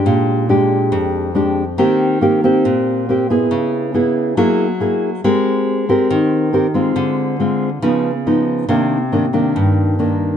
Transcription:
\new Staff \with { instrumentName = "Nylon-string guitar" } { \time 4/4 \key bes \major \tempo 4 = 139 << { <aes d' g'>4 <aes d' g'>2 <aes d' g'>8 r8 | <bes c' g'>4 <bes c' g'>8 <bes c' g'>4. <bes c' g'>8 <b e' aes'>8~ | <b e' aes'>4 <b e' gis'>4 <ais e' gis'>8 r8 <ais e' gis'>8 r8 | <c' g' bes'>4. <c' g' bes'>4. <c' g' bes'>8 <aes c' f'>8~ |
<aes c' f'>4 <aes c' f'>8 r8 <eis b dis'>8 r8 <eis b dis'>4 | <ees bes d'>8 r8 <ees bes d'>8 <ees bes d'>4. <ees bes d'>4 | } \\ { bes,2 f,2 | ees2 bes,2 | cis2 fis2 | aes2 ees2 |
d2 cis2 | c2 g,2 | } >> }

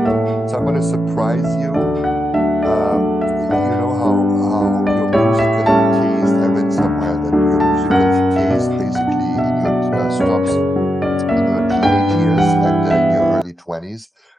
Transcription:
<<
  \new Staff \with { instrumentName = "Grand piano" } { \time 3/4 \key d \major \tempo 4 = 108 << { e''2 r8 e''8 | d''8 fis''8 e''8 d''4 e''8 | fis''2 r8 d''8 | cis''8 e''8 a''2~ |
a''4. a''8 fis''8. e''16 | \key b \minor d''8. fis''8. e''8 d''8 b'8 | cis''8 cis''4 d''8 e''8. fis''16 | g''4 fis''4 e''4 | } \\ { <a' cis''>2 r4 | <fis' a'>4. <fis' a'>4. | <b' d''>2 r4 | <e' g'>4 <cis'' e''>2~ |
<cis'' e''>2 ais'4 | fis'4. r4. | ais'4. r4. | b'4. r4. | } >> }
  \new Staff \with { instrumentName = "Grand piano" } { \clef bass \time 3/4 \key d \major a,4 <e a cis'>4 <e a cis'>4 | d,4 <fis a d'>4 <fis a d'>4 | g,4 <g b d'>4 <g b d'>4 | a,4 <g a cis'>4 <g a cis'>4 |
d,4 <fis a d'>4 fis,4 | \key b \minor b,8 fis8 d'8 b,8 fis8 b,8 | fis,8 cis8 fis8 cis'8 ais8 cis'8 | g,8 e8 g8 e'8 b8 e'8 | }
>>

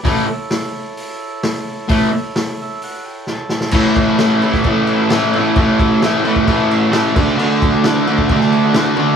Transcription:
<<
  \new Staff \with { instrumentName = "Transistor combo organ" } { \time 4/4 \key a \major \tempo 4 = 131 << { r1 | r4. e''8 fis''8 g''8 a''4 | r1 | r1 |
r1 | } \\ { <e' a' cis''>1~ | <e' a' cis''>1 | <e' a' cis''>1~ | <e' a' cis''>2.~ <e' a' cis''>8 <fis' a' d''>8~ |
<fis' a' d''>1 | } >> }
  \new Staff \with { instrumentName = "Distorted electric guitar" } { \clef bass \time 4/4 \key a \major <a, e a>8 r2. r8 | <a, e a>8 r2. r8 | <a, e a>4 <a, e a>8 <a, e a>8 <a, e a>4 <a, e a>8 <a, e a>8 | <a, e a>4 <a, e a>8 <a, e a>8 <a, e a>4 <a, e a>8 <d a d'>8 |
<d a d'>4 <d a d'>8 <d a d'>8 <d a d'>4 <d a d'>8 <d a d'>8 | }
  \new DrumStaff \with { instrumentName = "Drums" } \drummode { \time 4/4 <hho bd>4 <hho sn>4 hho4 <hho sn>4 | <hho bd>4 <hho sn>4 hho4 sn8 sn16 sn16 | <cymc bd>8 <cymc bd>8 <cymc sn>8 cymc16 <bd sn>16 <cymc bd>8 cymc8 <cymc sn>8 cymc8 | <cymc bd>8 <cymc bd>8 <cymc sn>8 cymc16 bd16 <cymc bd>8 cymc8 <cymc sn>8 <cymc bd>8 |
cymc8 <cymc bd>8 <cymc sn>8 cymc16 bd16 <cymc bd>16 sn16 cymc8 <cymc sn>8 cymc8 | }
>>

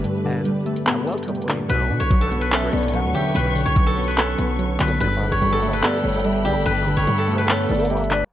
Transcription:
<<
  \new Staff \with { instrumentName = "Soft synth lead" } { \time 4/4 \key b \minor \tempo 4 = 145 r1 | r2 e''8 d''8 fis''8 e''8 | r1 | r2 d''8 cis''8 e''8 d''8 |
r2 cis''8 d''8 e''8 d''8 | }
  \new Staff \with { instrumentName = "Guzheng" } { \time 4/4 \key b \minor r1 | b'8. cis''8 a'8 b'16 a'4. g'8 | b'8. cis''8 a'8 b'16 a'4. b'8 | b'8. cis''8 a'8 b'16 a'4. g'8 |
b'8. cis''8 a'8 b'16 a'4. b'8 | }
  \new Staff \with { instrumentName = "String section" } { \time 4/4 \key b \minor <a g' b'>1 | <b' cis'' cis'''>1~ | <b' cis'' cis'''>1 | <a' g'' b''>1~ |
<a' g'' b''>1 | }
  \new Staff \with { instrumentName = "Synth keys" } { \clef bass \time 4/4 \key b \minor <g, d g a b>8 d8 g8 a8 b8 a8 g8 d8 | b,8 d8 fis8 b8 cis'8 b8 fis8 d8 | b,8 d8 fis8 b8 cis'8 b8 fis8 d8 | g,8 d8 g8 a8 b8 a8 g8 d8 |
g,8 d8 g8 a8 b8 a8 g8 d8 | }
  \new Staff \with { instrumentName = "808-style bass" } { \clef bass \time 4/4 \key b \minor r1 | b,,8 b,16 b,,4.~ b,,16 b,,8. d,16 r8 | b,,8. b,,4.~ b,,16 b,,4 b,,8 | g,,8. g,,16 g,,8 fis,,8 r8 g,,4 b,,16 g,,16 |
g,,8. g,,16 g,4. g,,4. | }
  \new DrumStaff \with { instrumentName = "Drums" } \drummode { \time 4/4 hh4 hh8 hh16 hh16 <hc hh>8 hh32 hh32 hh32 hh32 \tuplet 3/2 { hh16 hh16 hh16 <hc hh>16 r16 r16 } | hh4 <hh bd>8 hh8 <hc hh>8 hh32 hh32 hh32 hh32 hh8 hh8 | hh8 hho8 \tuplet 3/2 { <hh bd>16 r16 r16 hh16 hh16 hh16 } <hc hh>8 hh8 hh8 <hc hh>8 | hh4 hh8 hh8 <hc hh>8 hh32 hh32 hh32 hh32 hh8 hh8 |
hh4 hh8 hh16 hh16 <hc hh>8 hh32 hh32 hh32 hh32 \tuplet 3/2 { hh16 hh16 hh16 <hc hh>16 r16 r16 } | }
>>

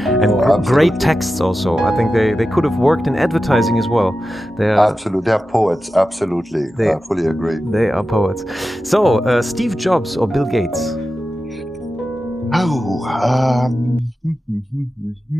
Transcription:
\new Staff \with { instrumentName = "Felt piano" } { \time 4/4 \key ees \minor \tempo 4 = 69 << { <fis' dis''>2 <b' aes''>2 | <des'' bes''>2. r4 | r4 bes'4 ees''4. f''16 ees''16 | des''4. ces''2 r8 | } \\ { b,,16 fis,16 dis'16 fis,16 b16 fis,16 dis'16 fis,16 b,,16 b16 dis'16 fis,16 b16 fis,16 dis'16 fis,16 | <bes,, des' f' bes'>1 | ees,16 ges'16 bes'16 ges'8 des'16 ges'16 des'16 bes,16 ges'16 bes'16 ges'16 bes'16 des'16 ges'16 des'16 | ees,16 ees'16 aes'16 ees'16 aes'16 bes16 ees'16 bes16 bes,16 ees'16 aes'16 ees'16 aes'16 bes16 ees'16 bes16 | } >> }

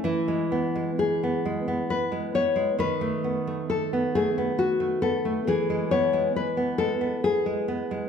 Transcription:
<<
  \new Staff \with { instrumentName = "Nylon-string guitar" } { \time 3/4 \key e \major \tempo 4 = 67 e'4 gis'4 b'8 cis''8 | b'4 a'8 gis'8 fis'8 a'8 | gis'8 cis''8 b'8 a'8 gis'4 | }
  \new Staff \with { instrumentName = "Nylon-string guitar" } { \time 3/4 \key e \major e16 gis16 b16 gis8 b16 gis16 b8 gis16 b16 gis16 | dis16 a16 b16 a8 b16 a16 b8 a16 b16 a16 | e16 gis16 b16 gis8 b16 gis16 b8 gis16 b16 gis16 | }
>>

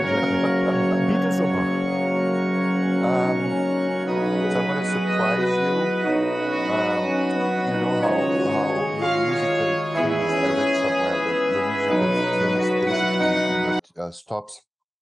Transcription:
<<
  \new Staff \with { instrumentName = "Trumpet section" } { \time 3/4 \key b \major \tempo 4 = 92 ais'4 cis''4 cis''8. gis'16 | ais'2~ ais'8 r8 | b'4. dis''8 b'4 | fis'2. |
cis''4. eis''8 cis''4 | gis'2. | b'4. fis''8 fis''8. fis''16 | }
  \new Staff \with { instrumentName = "French horn section" } { \time 3/4 \key b \major <ais cis'>2.~ | <ais cis'>4 cis'8. dis'16 cis'8. ais16 | fis'8 gis'4. fis'8 e'8 | dis'8 cis'8 dis'8 cis'8 b8 dis'8 |
eis'8 fis'8 gis'8 eis'4. | e'8 cis'4. b4 | dis'4 fis'8 e'8 dis'4 | }
  \new Staff \with { instrumentName = "Pipe organ" } { \time 3/4 \key b \major << { cis''2.~ | cis''2. | b'2.~ | b'2. |
cis''2. | b'2.~ | b'2. | } \\ { cis'2.~ | cis'2. | dis''2.~ | dis''2.~ |
dis''2. | e'2. | fis'2. | } >> }
  \new Staff \with { instrumentName = "Pipe organ" } { \clef bass \time 3/4 \key b \major << { ais2.~ | ais2. | b2.~ | b2. |
gis2.~ | gis2. | fis2. | } \\ { fis2.~ | fis2. | fis2.~ | fis2. |
dis2. | e2. | b,2. | } >> }
  \new Staff \with { instrumentName = "Trombone section" } { \clef bass \time 3/4 \key b \major <cis fis>2.~ | <cis fis>2~ <cis fis>8 r8 | <fis dis'>8 r2 r8 | <fis dis'>8 r2 r8 |
<eis dis'>8 r2 r8 | <e e'>8 r2 r8 | <fis dis'>8 r2 r8 | }
  \new Staff \with { instrumentName = "Tuba" } { \clef bass \time 3/4 \key b \major fis,,2.~ | fis,,2~ fis,,8 r8 | b,,4 r2 | b,,4 r2 |
cis,4 r2 | e,4 r2 | b,,4 r2 | }
>>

